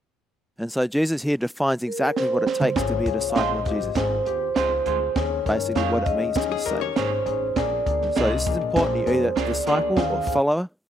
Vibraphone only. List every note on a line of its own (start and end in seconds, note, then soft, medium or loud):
1.87 2.17 A#4 medium
2.17 2.78 C5 medium
2.76 3.31 C#5 medium
3.30 3.36 F5 medium
3.36 3.98 D#5 medium
3.95 4.53 C5 medium
4.55 5.17 C5 medium
5.15 5.78 C#5 medium
5.76 6.07 F5 medium
6.05 6.67 D#5 loud
6.65 6.79 A#4 medium
6.95 7.58 C5 medium
7.56 8.18 D5 medium
8.15 8.78 D#5 loud
8.76 9.38 C5 medium
9.37 9.99 D5 medium
9.97 10.40 F5 medium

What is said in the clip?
And so Jesus here defines exactly what it takes to be a disciple of Jesus. Basically, what it means to be saved. And so this is important. You're either a disciple or follower